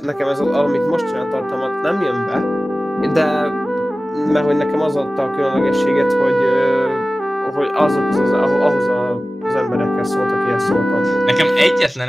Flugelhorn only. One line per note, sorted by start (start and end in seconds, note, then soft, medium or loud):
0.12 0.46 G4 medium
0.44 0.91 B4 medium
0.93 1.43 A4 medium
1.41 2.68 G4 medium
2.69 3.67 G4 medium
3.66 3.92 B4 medium
3.91 3.99 G#4 medium
3.97 4.93 A4 medium
4.94 5.60 G4 medium
5.58 6.88 B4 loud
6.87 7.21 A4 medium
7.20 7.51 G4 medium
7.52 8.18 G4 medium
8.16 9.16 B4 loud
9.43 9.70 A4 medium
9.69 9.77 F#4 medium
9.76 10.07 G4 medium
10.08 10.74 G4 medium
10.72 11.86 B4 loud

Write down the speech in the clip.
nekem ez az, amit most csinál tartalmat nem jön be, de mert hogy nekem az adta a különlegességet, hogy hogy azokhoz az, ahhoz az emberekkel szólt, akihez szólt annó. Nekem egyetlen